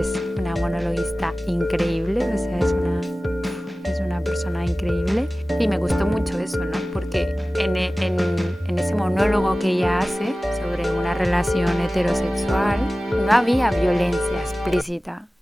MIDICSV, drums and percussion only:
0, 0, Header, 1, 2, 480
1, 0, Start_track
1, 0, Key_signature, 0, "minor"
1, 0, Tempo, 821918
1, 1527, Time_signature, 4, 2, 24, 8
1, 8650, End_track
2, 0, Start_track
2, 0, Title_t, "Drums"
2, 83, Note_on_c, 9, 42, 86
2, 87, Note_on_c, 9, 38, 109
2, 141, Note_off_c, 9, 42, 0
2, 146, Note_off_c, 9, 38, 0
2, 214, Note_on_c, 9, 36, 91
2, 272, Note_off_c, 9, 36, 0
2, 324, Note_on_c, 9, 36, 87
2, 325, Note_on_c, 9, 42, 65
2, 382, Note_off_c, 9, 36, 0
2, 384, Note_off_c, 9, 42, 0
2, 460, Note_on_c, 9, 38, 34
2, 519, Note_off_c, 9, 38, 0
2, 566, Note_on_c, 9, 42, 81
2, 624, Note_off_c, 9, 42, 0
2, 701, Note_on_c, 9, 38, 35
2, 759, Note_off_c, 9, 38, 0
2, 806, Note_on_c, 9, 42, 62
2, 864, Note_off_c, 9, 42, 0
2, 1044, Note_on_c, 9, 42, 90
2, 1049, Note_on_c, 9, 38, 113
2, 1102, Note_off_c, 9, 42, 0
2, 1107, Note_off_c, 9, 38, 0
2, 1286, Note_on_c, 9, 42, 63
2, 1344, Note_off_c, 9, 42, 0
2, 1524, Note_on_c, 9, 36, 103
2, 1527, Note_on_c, 9, 42, 79
2, 1582, Note_off_c, 9, 36, 0
2, 1585, Note_off_c, 9, 42, 0
2, 1768, Note_on_c, 9, 42, 66
2, 1826, Note_off_c, 9, 42, 0
2, 1896, Note_on_c, 9, 36, 88
2, 1954, Note_off_c, 9, 36, 0
2, 2007, Note_on_c, 9, 42, 82
2, 2012, Note_on_c, 9, 38, 111
2, 2066, Note_off_c, 9, 42, 0
2, 2071, Note_off_c, 9, 38, 0
2, 2144, Note_on_c, 9, 38, 35
2, 2203, Note_off_c, 9, 38, 0
2, 2249, Note_on_c, 9, 42, 64
2, 2308, Note_off_c, 9, 42, 0
2, 2486, Note_on_c, 9, 42, 83
2, 2545, Note_off_c, 9, 42, 0
2, 2726, Note_on_c, 9, 36, 90
2, 2729, Note_on_c, 9, 42, 62
2, 2784, Note_off_c, 9, 36, 0
2, 2787, Note_off_c, 9, 42, 0
2, 2856, Note_on_c, 9, 36, 86
2, 2914, Note_off_c, 9, 36, 0
2, 2964, Note_on_c, 9, 42, 84
2, 2968, Note_on_c, 9, 38, 108
2, 3022, Note_off_c, 9, 42, 0
2, 3027, Note_off_c, 9, 38, 0
2, 3099, Note_on_c, 9, 42, 41
2, 3157, Note_off_c, 9, 42, 0
2, 3208, Note_on_c, 9, 42, 64
2, 3266, Note_off_c, 9, 42, 0
2, 3446, Note_on_c, 9, 36, 98
2, 3447, Note_on_c, 9, 42, 79
2, 3505, Note_off_c, 9, 36, 0
2, 3505, Note_off_c, 9, 42, 0
2, 3577, Note_on_c, 9, 36, 91
2, 3636, Note_off_c, 9, 36, 0
2, 3691, Note_on_c, 9, 42, 63
2, 3749, Note_off_c, 9, 42, 0
2, 3819, Note_on_c, 9, 36, 87
2, 3877, Note_off_c, 9, 36, 0
2, 3934, Note_on_c, 9, 42, 86
2, 3938, Note_on_c, 9, 38, 109
2, 3992, Note_off_c, 9, 42, 0
2, 3997, Note_off_c, 9, 38, 0
2, 4059, Note_on_c, 9, 36, 83
2, 4117, Note_off_c, 9, 36, 0
2, 4169, Note_on_c, 9, 36, 84
2, 4171, Note_on_c, 9, 42, 65
2, 4227, Note_off_c, 9, 36, 0
2, 4229, Note_off_c, 9, 42, 0
2, 4308, Note_on_c, 9, 38, 32
2, 4366, Note_off_c, 9, 38, 0
2, 4410, Note_on_c, 9, 42, 81
2, 4469, Note_off_c, 9, 42, 0
2, 4551, Note_on_c, 9, 38, 34
2, 4609, Note_off_c, 9, 38, 0
2, 4652, Note_on_c, 9, 42, 71
2, 4657, Note_on_c, 9, 38, 93
2, 4711, Note_off_c, 9, 42, 0
2, 4716, Note_off_c, 9, 38, 0
2, 4780, Note_on_c, 9, 42, 78
2, 4785, Note_on_c, 9, 38, 100
2, 4838, Note_off_c, 9, 42, 0
2, 4843, Note_off_c, 9, 38, 0
2, 4891, Note_on_c, 9, 42, 83
2, 4896, Note_on_c, 9, 38, 115
2, 4949, Note_off_c, 9, 42, 0
2, 4954, Note_off_c, 9, 38, 0
2, 5129, Note_on_c, 9, 42, 66
2, 5187, Note_off_c, 9, 42, 0
2, 5368, Note_on_c, 9, 36, 93
2, 5369, Note_on_c, 9, 42, 78
2, 5427, Note_off_c, 9, 36, 0
2, 5427, Note_off_c, 9, 42, 0
2, 5610, Note_on_c, 9, 42, 64
2, 5668, Note_off_c, 9, 42, 0
2, 5740, Note_on_c, 9, 36, 93
2, 5798, Note_off_c, 9, 36, 0
2, 5849, Note_on_c, 9, 42, 86
2, 5854, Note_on_c, 9, 38, 112
2, 5907, Note_off_c, 9, 42, 0
2, 5912, Note_off_c, 9, 38, 0
2, 5984, Note_on_c, 9, 38, 39
2, 6042, Note_off_c, 9, 38, 0
2, 6088, Note_on_c, 9, 42, 61
2, 6147, Note_off_c, 9, 42, 0
2, 6331, Note_on_c, 9, 42, 83
2, 6389, Note_off_c, 9, 42, 0
2, 6569, Note_on_c, 9, 42, 64
2, 6570, Note_on_c, 9, 36, 85
2, 6627, Note_off_c, 9, 42, 0
2, 6629, Note_off_c, 9, 36, 0
2, 6701, Note_on_c, 9, 36, 88
2, 6760, Note_off_c, 9, 36, 0
2, 6813, Note_on_c, 9, 42, 90
2, 6818, Note_on_c, 9, 38, 106
2, 6872, Note_off_c, 9, 42, 0
2, 6876, Note_off_c, 9, 38, 0
2, 6944, Note_on_c, 9, 42, 41
2, 7003, Note_off_c, 9, 42, 0
2, 7053, Note_on_c, 9, 42, 63
2, 7112, Note_off_c, 9, 42, 0
2, 7291, Note_on_c, 9, 36, 104
2, 7291, Note_on_c, 9, 42, 80
2, 7349, Note_off_c, 9, 36, 0
2, 7350, Note_off_c, 9, 42, 0
2, 7421, Note_on_c, 9, 36, 93
2, 7480, Note_off_c, 9, 36, 0
2, 7532, Note_on_c, 9, 42, 65
2, 7591, Note_off_c, 9, 42, 0
2, 7661, Note_on_c, 9, 36, 88
2, 7719, Note_off_c, 9, 36, 0
2, 7771, Note_on_c, 9, 42, 87
2, 7776, Note_on_c, 9, 38, 110
2, 7830, Note_off_c, 9, 42, 0
2, 7834, Note_off_c, 9, 38, 0
2, 7901, Note_on_c, 9, 36, 91
2, 7960, Note_off_c, 9, 36, 0
2, 8011, Note_on_c, 9, 36, 95
2, 8012, Note_on_c, 9, 42, 64
2, 8069, Note_off_c, 9, 36, 0
2, 8070, Note_off_c, 9, 42, 0
2, 8147, Note_on_c, 9, 38, 38
2, 8205, Note_off_c, 9, 38, 0
2, 8249, Note_on_c, 9, 42, 85
2, 8307, Note_off_c, 9, 42, 0
2, 8387, Note_on_c, 9, 38, 35
2, 8446, Note_off_c, 9, 38, 0
2, 8492, Note_on_c, 9, 42, 60
2, 8550, Note_off_c, 9, 42, 0
2, 8650, End_track
0, 0, End_of_file